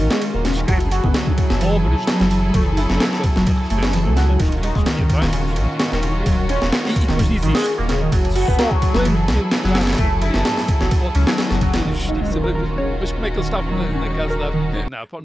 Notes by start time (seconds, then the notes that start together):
Already playing: D#3 C#4 F4 F#4
0.10 G#3, snare
0.21 ride
0.34 D#1 A#3
0.45 C#3, snare, ride
0.57 D#3
0.68 F#1 F#3 E4 G#4 A4, kick, ride
0.80 ride
0.91 F#4, ride
1.04 F#1 B3, kick
1.14 F#3, snare, ride
1.27 kick
1.38 kick, ride
1.50 F#1, snare
1.61 E3, ride
1.84 C#2
2.07 snare, ride
2.20 F#1 F#3, snare
2.31 ride
2.54 F#1 A3, kick, ride
2.77 E4, ride
2.90 F#1, snare
3.00 snare, ride
3.13 snare
3.24 kick, ride
3.36 F#1 F#3, snare
3.47 kick, ride
3.70 F#1 A3, ride
3.83 C#4, snare
3.93 E3, ride
4.06 C#2 A3
4.16 F#4, snare, ride
4.29 F#3
4.40 D#1 D#3 C#4 F4 F#4, kick, ride
4.52 ride
4.63 D#4, ride
4.75 D#1 G#3, kick
4.86 D#3, snare, ride
4.99 kick
5.10 kick, ride
5.22 D#1, snare
5.33 C#3, ride
5.56 A#1, ride
5.79 snare, ride
5.92 D#1 D#3, snare
6.03 ride
6.26 D#1 F#3, kick, ride
6.49 C#4, ride
6.62 D#1, snare
6.72 snare, ride
6.85 snare
6.96 kick, ride
7.08 D#1 D#3, snare
7.19 kick, ride
7.42 A#1 D#3, ride
7.55 G#3, snare
7.66 ride
7.78 D#1 A#3
7.89 C#3, snare, ride
8.01 D#3
8.12 F#1 F#3 E4 G#4 A4, kick, ride
8.25 ride
8.36 F#4, ride
8.48 F#1 B3, kick
8.59 F#3, snare, ride
8.71 kick
8.82 kick, ride
8.94 F#1, snare
9.05 E3, ride
9.28 C#2, snare, ride
9.51 snare, ride
9.64 F#1 F#3, snare
9.75 snare, ride
9.81 snare, ride
9.87 snare, ride
9.93 snare, ride
9.98 F#1 A3, kick, ride
10.21 E4, ride
10.34 F#1, snare
10.45 snare, ride
10.57 snare
10.68 kick, ride
10.81 F#1 F#3, snare
10.91 kick, ride
11.15 C#2 C#4, ride
11.27 F#3, snare
11.38 snare, ride
11.50 F#1 F#3, snare
11.61 F#3, kick, ride
11.74 F#3, snare, ride
11.85 D#1 D#3 C#4 F4 F#4, impact
12.08 D#4
12.21 G#3
12.31 D#3
12.44 A#4
12.55 A#4
12.78 C#3 C#5
13.37 D#3
13.70 F#3 D#4
13.94 C#4
14.30 A#4
14.41 A#4
14.53 D#3